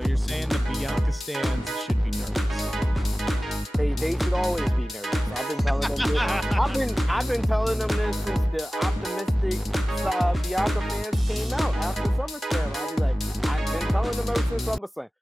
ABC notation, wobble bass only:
X:1
M:4/4
L:1/16
Q:"Swing 16ths" 1/4=130
K:G#m
V:1 name="Wobble bass" clef=bass
G,,,2 B,,,2 G,,,3 G,,,2 z4 G,,, z2 | G,,,3 G,,, G,,,3 G,,, G,,, G,,,2 G,,,4 z | G,,,2 B,,,2 G,,,3 G,,,2 z4 G,,, z2 | G,,,3 G,,, G,,,3 G,,,2 G,,,3 B,,,3 B,,, |
G,,,2 B,,,2 G,,,3 G,,,2 z4 G,,, z2 | G,,,3 G,,, G,,,3 z4 G,,,2 G,,,2 z | G,,,2 B,,,2 G,,,3 G,,,2 z4 G,,, z2 | G,,,3 G,,, G,,,3 G,,,2 G,,,3 B,,,3 B,,, |]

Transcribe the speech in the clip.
So you're saying the Bianca stands should be nervous. They they should always be nervous. I've been telling them this. I've been I've been telling them this since the optimistic uh, Bianca fans came out after SummerSlam. I'll be like, I've been telling them ever since SummerSlam.